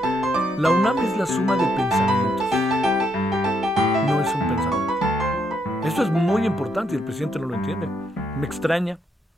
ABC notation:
X:1
M:2/4
L:1/16
Q:"Swing 16ths" 1/4=96
K:C
V:1 name="Grand piano"
[Aa] [cc'] [dd']2 [cc'] [Bb] [Aa]2- | [Aa] [Bb] [Aa] [Gg] [Aa] [Bb]2 [Aa] | [Gg] [Aa] [Gg] [Aa]2 [Gg] [Aa] [Gg] | [Gg] [Ee] [Gg] [Aa]2 [Bb] [^c^c'] [Bb] |
[Aa] [cc']2 [Bb]2 [Aa] [Gg] [Ff] | [Geg]8- | [Geg]4 z4 |]
V:2 name="Grand piano" clef=bass
C,2 [_G,C_E]2 C,2 [G,CE]2 | C,2 [G,CE]2 G,,2 [G,CE]2 | C,2 [G,CE]2 G,,2 [G,CE]2 | A,,2 [G,^CE]2 E,,2 [G,CE]2 |
D,,2 [F,A,D]2 A,,2 [F,A,D]2 | G,,2 [G,CE]2 C,2 [G,CE]2 | G,,2 [G,B,D]2 D,,2 [G,B,D]2 |]